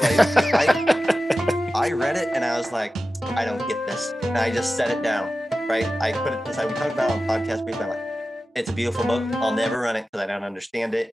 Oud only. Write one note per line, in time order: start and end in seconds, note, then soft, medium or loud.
0.10 0.66 D4 loud
0.67 0.73 F4 medium
0.74 1.39 E4 loud
1.39 2.02 F4 loud
2.02 2.69 E4 medium
3.22 3.28 C4 medium
3.29 3.61 B3 medium
3.60 3.92 C4 medium
3.92 4.24 D4 medium
4.24 4.52 B3 medium
4.57 4.88 C4 medium
4.89 5.51 D4 medium
5.52 5.83 E4 loud
5.85 6.15 D4 medium
6.15 6.45 C4 medium
6.46 6.52 D4 medium
6.54 6.61 D4 medium
6.62 6.68 D4 medium
6.69 6.76 D4 medium
6.77 6.82 D4 medium
6.83 6.89 D4 medium
6.90 6.97 D4 medium
6.98 7.05 D4 medium
6.98 7.08 F4 medium
7.09 7.74 E4 loud
7.74 8.40 D4 medium
8.95 9.00 C4 medium
9.02 9.33 B3 loud
9.33 9.64 C4 medium
9.66 9.75 D4 loud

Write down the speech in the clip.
Like I, I read it and I was like, I don't get this. And I just set it down. Right. I put it to the side. We talked about it on podcast briefly. I'm like, it's a beautiful book. I'll never run it because I don't understand it.